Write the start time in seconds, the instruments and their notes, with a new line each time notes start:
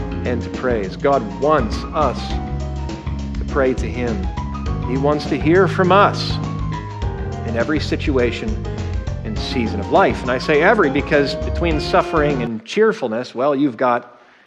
Already playing: slap bass A#1, grand piano C4 C#4 D#4 G#4
0.11 slap bass F2
0.24 grand piano C4 C#4 D#4 A#4, hi-hat pedal, ride, muted conga, high conga
0.41 snare, ride
0.54 snare, hi-hat pedal, ride, high conga
0.70 slap bass A#1
0.83 grand piano D#4 A#4, hi-hat pedal, ride, muted conga, low conga
1.00 ride
1.12 grand piano C4 C#4 D#4 G#4 G#5, hi-hat pedal, ride
1.29 grand piano A#5, snare
1.42 grand piano C6, hi-hat pedal, ride
1.57 slap bass A#1, grand piano C4 C#4 D#4 G#4 D#6, ride
1.72 slap bass A#1, grand piano C#6, snare, hi-hat pedal, high conga, low conga
1.83 grand piano D#4 D#6
1.88 grand piano G#4
1.92 grand piano C#6
2.01 slap bass C2, grand piano C6, snare, hi-hat pedal
2.17 grand piano G5, snare
2.29 slap bass C#2, grand piano B3 D#4 E4 F#4 F#5, kick, hi-hat pedal, ride, muted conga
2.47 slap bass C#2, grand piano B4
2.59 grand piano B3 D#4 E4 F#4 D#5, hi-hat pedal, ride, muted conga
2.76 grand piano A#5, snare, ride
2.89 snare, hi-hat pedal, ride, high conga
3.06 slap bass C#2
3.18 grand piano E4 F#4, snare, hi-hat pedal, ride, muted conga
3.35 kick, ride
3.48 grand piano B3 D#4 E4 F#4, hi-hat pedal, ride, muted conga
3.65 muted slap bass stroke, snare
3.77 slap bass E2, kick, hi-hat pedal, ride, high conga
3.94 grand piano B3 D#4 E4 F#4, ride
4.07 slap bass C#2, grand piano E5, snare, hi-hat pedal, ride, high conga
4.23 grand piano E4 G#4 G#5, kick, snare
4.37 slap bass C#2, grand piano B5, hi-hat pedal, ride
4.53 grand piano D#6, snare
4.66 slap bass G#1, grand piano A#3 B3 C#4 F#4 C#6, kick, hi-hat pedal, ride, muted conga
4.82 slap bass D#2, grand piano B5
4.95 grand piano A#3 B3 C#4 F#4 G#5, hi-hat pedal, ride, muted conga, high conga
5.12 grand piano F#5, snare, ride
5.25 grand piano F5, snare, hi-hat pedal, ride, high conga
5.40 slap bass G#1, grand piano B4
5.55 grand piano C#4 F#4, hi-hat pedal, ride, muted conga, low conga
5.71 ride
5.84 grand piano A#3 B3 C#4 F4, hi-hat pedal, ride, muted conga
6.14 hi-hat pedal, ride
6.29 slap bass G#1, grand piano A#3 B3 C#4 D#4 C6, ride
6.43 grand piano C#6, snare, hi-hat pedal, ride, high conga, low conga
6.59 grand piano C#4 D#4 C6, kick, snare
6.71 slap bass G#2, grand piano B5, hi-hat pedal, ride
6.89 grand piano A#5, snare
7.01 slap bass F1, grand piano G#3 A#3 D#4 G4 G#5, kick, hi-hat pedal, ride, muted conga
7.17 slap bass F1, grand piano G5
7.31 grand piano G#3 A#3 D#4 G4 F5, hi-hat pedal, ride, muted conga
7.48 grand piano D#5, snare, ride
7.60 grand piano D5, snare, hi-hat pedal, ride, high conga
7.76 slap bass F1
7.89 grand piano D#4 G4, hi-hat pedal, ride, muted conga
8.06 kick, ride
8.18 grand piano G#3 A#3 D#4 F4, hi-hat pedal, ride, muted conga
8.35 muted slap bass stroke, snare
8.47 slap bass G#1, kick, hi-hat pedal, ride, high conga
8.64 grand piano G#3 A#3 D#4 G#4, ride
8.77 slap bass F1, snare, hi-hat pedal, ride, high conga
8.93 grand piano D#4 G4 C5, kick, snare
9.07 slap bass F1, grand piano D5, hi-hat pedal, ride
9.25 grand piano E5
9.36 slap bass A#1, grand piano C4 C#4 D#4 G#4 F5, kick, hi-hat pedal, ride
9.51 slap bass F2, grand piano G#5
9.65 grand piano C4 C#4 D#4 A#4 G5, hi-hat pedal, ride, muted conga, high conga
9.82 grand piano A#5, snare, ride
9.95 grand piano G#5, snare, hi-hat pedal, ride, high conga
10.10 slap bass A#1, grand piano A#5, snare
10.24 grand piano D#4 F4 C6, snare, hi-hat pedal, ride, muted conga, low conga
10.41 grand piano C#6, ride
10.53 grand piano C4 C#4 D#4 F4 C6, hi-hat pedal, ride, muted conga
10.73 grand piano F5
10.83 trombone C3, tenor saxophone C4, grand piano G#5, hi-hat pedal, ride
10.98 slap bass A#1, grand piano C4 C#4 D#4 G#4, ride
11.02 grand piano C#6
11.12 trombone D#3, tenor saxophone D#4, snare, hi-hat pedal, high conga, low conga
11.28 grand piano D#4 G#4
11.41 slap bass C#2, hi-hat pedal, mid tom
11.58 floor tom
11.71 slap bass D#2, trombone F3, grand piano F#3 G#3 C#4 F4, tenor saxophone F4, kick, ride, muted conga
11.88 grand piano C#4 F4
12.00 muted slap bass stroke, hi-hat pedal, ride, muted conga
12.16 slap bass D#3, grand piano F#3 G#3 C#4 F4, kick, snare, ride
12.30 trombone F#3, tenor saxophone F#4, snare, ride, high conga